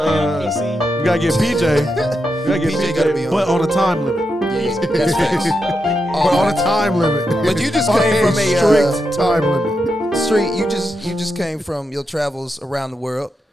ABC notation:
X:1
M:12/8
L:1/16
Q:3/8=84
K:Gm
V:1 name="Grand piano"
d f e f [ce]2 [Bd]4 [Ac]2 B c d f [ce]2 [Bd]4 [Ac]2 | [GB]4 [GB]2 c d c B A F G B A c B f [gb]2 g a [eg]2 | f g b a [eg]2 [cf]4 [Bd]2 [Ac]4 f e [Ad]4 [Ac]2 | B c d c B d [Ac]2 A B A F [EG]2 [FA]2 [GB]2 z6 |]
V:2 name="Grand piano" clef=bass
G,,4 B,,4 A,,4 B,,4 C,4 D,4 | E,4 F,4 A,4 G,4 A,4 G,4 | F,4 D,4 B,,4 A,,4 B,,4 C,4 | D,4 F,4 A,4 B,4 G,4 F,4 |]